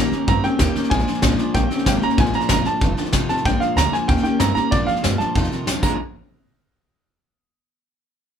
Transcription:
Already playing: A#2 D#3 A#3 C#4 A#5
0.00 G4
0.11 D#3 A#3 C#4 G4, muted upright bass stroke, snare
0.27 G2 D#3 A#3 C4 C#4 G4 A#5, kick, snare
0.43 D#3 A#3 C4 C#4 G4 G5, muted upright bass stroke, snare
0.59 D#2 D#3 A#3 C#4 G4, kick, snare, hi-hat pedal
0.75 D#3 A#3 C#4 G4, muted upright bass stroke, snare
0.84 snare
0.90 A#1 A#2 F3 G#3 D4 F4 G#5, kick, snare
0.99 snare
1.07 A#2 F3 G#3 D4 F4, snare
1.15 snare
1.22 C2 A#2 F3 G#3 D4 F4, kick, snare, hi-hat pedal
1.38 A#2 F3 G#3 D4 F4, muted upright bass stroke, snare
1.54 A#1 D#3 A#3 C#4 G4 G5, kick, snare
1.70 D#3 C4 C#4 G4, snare
1.74 A#3
1.78 snare
1.85 G#1 D#3 A#3 C#4 G4 G5, kick, snare, hi-hat pedal
2.01 D#3 A#3 C#4 G4 A#5, muted upright bass stroke, snare
2.10 snare
2.18 A#1 A#2 F3 G#3 D4 F4 G#5, kick, snare
2.26 snare
2.33 A#2 F3 G#3 D4 F4 A#5, muted upright bass stroke, snare
2.41 snare
2.49 G1 A#2 F3 G#3 D4 F4 A#5, kick, snare, hi-hat pedal
2.65 A#2 F3 G#3 D4 F4 A5, muted upright bass stroke, snare
2.81 F1 F2 C3 D#3 A3 D#4 F4, kick, snare
2.97 F2 D3 D#3 A3 D#4 F4, muted upright bass stroke, snare
3.05 snare
3.13 A1 F2 C3 D#3 A3 D#4 F4, kick, snare, hi-hat pedal
3.29 F2 C3 D#3 A3 D#4 F4 A5, muted upright bass stroke, snare
3.37 snare
3.45 A#1 A#2 F3 G#3 D4 F4 G5, kick, snare
3.60 A#2 F3 G#3 D4 F4 F5, snare
3.76 D2 A#2 F3 G3 G#3 D4 A#5, snare, hi-hat pedal
3.80 F4
3.92 A#2 F3 G#3 D4 F4 G#5, snare
4.08 D#2 D#3 A#3 C#4 G4 G5, kick, snare
4.17 snare
4.23 D#3 A#3 C#4 G4 G5, muted upright bass stroke, snare
4.28 A#3
4.39 G2 D#3 A#3 C4 C#4 A#5, snare, hi-hat pedal
4.44 G4
4.55 D#3 A#3 C#4 G4 A#5, muted upright bass stroke, snare
4.59 A#3
4.71 A#2 F3 G#3 D4 F4 D5, kick, snare
4.87 A#2 F3 D4 F4 F5, muted upright bass stroke, snare
4.91 G#3
4.96 snare
5.02 G2 A#2 F3 G3 G#3 D4, snare, hi-hat pedal
5.07 F4
5.18 A#2 F3 D4 F4 A5, muted upright bass stroke, snare
5.23 G#3
5.34 F2 C3 D#3 A3 D#4 F4, kick, snare
5.44 snare
5.51 F2 C3 D#3 A3 D#4 F4, muted upright bass stroke, snare
5.66 C2 F2 D3 D#3 A3 D#4 F4, snare, hi-hat pedal
5.82 A#1 A#2 F3 G#3 D4 F4 G#4 A#5, kick, crash

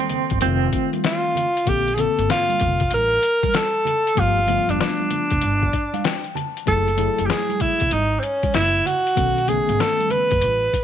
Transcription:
Already playing: D#3 A#3 C4 A4
0.09 closed hi-hat, low conga, shaker
0.29 G1, kick, closed hi-hat, shaker
0.40 F1 D#3 G3 C4 F4, closed hi-hat, high conga, shaker
0.48 A3
0.62 shaker
0.73 kick, closed hi-hat, shaker
0.93 closed hi-hat, high conga, shaker
1.04 F4, snare, closed hi-hat, shaker
1.25 shaker
1.35 closed hi-hat, low conga, shaker
1.57 closed hi-hat, shaker
1.65 A#1 D3 A#3 C4 G4 A4, kick, closed hi-hat, shaker
1.87 closed hi-hat, shaker
1.95 D3 A#3 C4 G#4, closed hi-hat
1.99 A4, low conga, shaker
2.18 G1, closed hi-hat, shaker
2.29 F4, snare, closed hi-hat, shaker
2.49 closed hi-hat, high conga, shaker
2.60 F1, kick, closed hi-hat, low conga, shaker
2.79 kick, closed hi-hat, shaker
2.91 A1 A#4, closed hi-hat, high conga, shaker
3.12 shaker
3.22 closed hi-hat, shaker
3.43 kick, closed hi-hat, high conga, shaker
3.53 A4, snare, closed hi-hat, shaker
3.75 shaker
3.85 closed hi-hat, low conga, shaker
4.07 closed hi-hat, shaker
4.15 G1 F3 A3 B3 G4, kick, closed hi-hat, shaker
4.19 F4
4.37 shaker
4.47 F3 A3 B3 F4, closed hi-hat, high conga, low conga, shaker
4.68 F1 D4, closed hi-hat, high conga, shaker
4.79 D4, snare, closed hi-hat, shaker
4.99 high conga, shaker
5.10 closed hi-hat, low conga, shaker
5.30 E1, kick, closed hi-hat, shaker
5.41 G1, closed hi-hat, high conga, shaker
5.62 kick, shaker
5.73 D5, kick, closed hi-hat, shaker
5.94 F5, closed hi-hat, high conga, shaker
6.04 G5, snare, closed hi-hat, shaker
6.24 closed hi-hat, shaker
6.35 A5, closed hi-hat, low conga, shaker
6.57 closed hi-hat, shaker
6.66 F#1 F#3 A3 E4 G#4 A4, kick, closed hi-hat, shaker
6.87 closed hi-hat, shaker
6.96 F#3 A3 E4 G#4, closed hi-hat, low conga, shaker
7.18 F#1, closed hi-hat, shaker
7.26 G4 G#4, snare, closed hi-hat, shaker
7.49 closed hi-hat, high conga, shaker
7.60 E4, kick, closed hi-hat, low conga, shaker
7.79 E1, kick, closed hi-hat, shaker
7.91 G#1 D#4, closed hi-hat, high conga, shaker
8.12 shaker
8.19 C4, closed hi-hat, shaker
8.24 C#4
8.43 kick, closed hi-hat, high conga, shaker
8.54 F#1 E4, snare, closed hi-hat, shaker
8.75 shaker
8.85 F#4, closed hi-hat, low conga, shaker
9.07 closed hi-hat, shaker
9.16 B1 D#3 B3 C#4 A4, kick, closed hi-hat, shaker
9.37 closed hi-hat, shaker
9.47 D#3 A3 B3 C#4 G#4, closed hi-hat, low conga, shaker
9.68 G#1, closed hi-hat, shaker
9.79 A4, snare, closed hi-hat, shaker
9.99 closed hi-hat, high conga, shaker
10.10 B4, closed hi-hat, low conga, shaker
10.30 F#1, kick, closed hi-hat, shaker
10.42 A1, closed hi-hat, high conga, shaker
10.62 shaker
10.72 kick, closed hi-hat, shaker

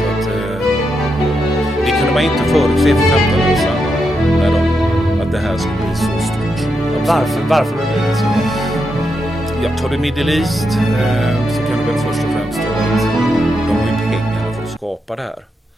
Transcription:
Already playing: A1 A2 A4
0.00 A3 E4 C#5
0.60 D2 B3 F#4 B4 D5
0.80 A4
0.99 G4
1.20 A3 F#4 A4 C#5
1.39 F#4
1.59 A4
1.79 D2 B3 G4 B4
1.99 F#4
2.18 E4
2.37 E1 E2 D4 G4 D5
2.76 D4
2.96 F#1 F#2 A3 F#4 A4
3.16 G#4
3.36 F#4
3.57 D2 A3 E4 F#4 D5
3.76 D4
3.96 F#4
4.17 E1 E2 G#3 E4 B4
4.79 G#2
4.99 F#2
5.20 E2
5.39 A1 E3 A3 E4 E5
5.58 F#3 C#4 A4 F#5
5.79 G#3 A3 E4 G#5
5.99 A3 C#4 A4 A5
6.19 F#3 A3 E4 F#5
6.39 E3 C#4 A4 E5
6.58 D3 A3 D4 F#4 D5
6.78 D4 A4
6.97 A3 F#4
7.16 D4 F#4 A4
7.36 A3 E4 F#4
7.55 D4 A4
7.75 A1 E3 C#4 A4 E5
7.95 F#3 F#5
8.14 G#3 G#5
8.34 F#1 A3 C#4 A4 A5
8.55 F#3 F#5
8.75 D3 D5
8.94 E1 E3 C#4 E4 A4 E5
9.55 B3 G#4
9.76 A4
9.97 B4
10.17 A1 E3 C#4 A4 E5
10.37 F#3 F#5
10.57 G#3 G#5
10.76 A3 C#4 A5
10.97 F#3 F#5
11.17 E3 E5
11.36 D3 D4 F#4 D5
11.96 F#4
12.54 A1 E3 C#4 E4 A4 E5
12.73 G#3 G#5
12.93 A3 A5
13.13 E1 B3 D4 G#4 B5
13.33 E3 E5
13.53 G#3 G#5
13.74 A1 A3 C#4 A4 A5
14.35 E4
14.55 F#4

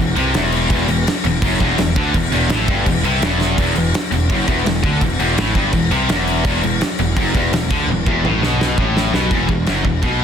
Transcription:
Already playing: E1
0.00 E2
0.16 C2 C3, crash
0.34 E1 E2, snare, crash
0.52 crash
0.70 E1 E2, kick, crash
0.88 E1 E2, crash
1.07 snare, crash
1.24 E1 E2, crash
1.42 F#1 F#2, kick, crash
1.60 E1 E2, kick, crash
1.77 E1 E2, snare, crash
1.96 D2 D3, kick, crash
2.14 E1 E2, kick, crash
2.31 E1 E2, crash
2.49 A1 A2, snare, crash
2.68 G1 G2, kick, crash
2.86 E1 E2, kick, crash
3.04 C2 C3, crash
3.21 E1 E2, snare, crash
3.41 snare
3.58 E1 E2, kick, crash
3.75 E1 E2, crash
3.94 snare, crash
4.11 E1 E2, crash
4.29 F#1 F#2, kick, crash
4.48 E1 E2, kick, crash
4.65 E1 E2, snare, crash
4.83 D2 D3, kick, crash
5.01 E1 E2, kick, crash
5.19 E1 E2, crash
5.37 A1 A2, snare, crash
5.55 G1 G2, kick, crash
5.73 E1 E2, kick, crash
5.91 C2 C3, crash
6.09 E1 E2, snare, crash
6.27 crash
6.44 E1 E2, kick, crash
6.63 E1 E2, crash
6.81 snare, crash
6.99 E1 E2, crash
7.17 F#1 F#2, kick, crash
7.34 E1 E2, kick, crash
7.53 E1 E2, snare, crash
7.71 D2 D3, kick, crash
7.87 E1 E2, high tom
8.06 E1 E2, kick
8.24 A1 A2, mid tom
8.42 B1 B2, snare
8.61 snare
8.78 A1 A2, kick
8.97 snare
9.13 B1 B2, snare
9.31 E1 E2, kick, crash
9.48 E1 E2, kick
9.66 F#1 F#2, snare, crash
9.85 E1 E2, kick
10.03 B1 B2, kick, crash

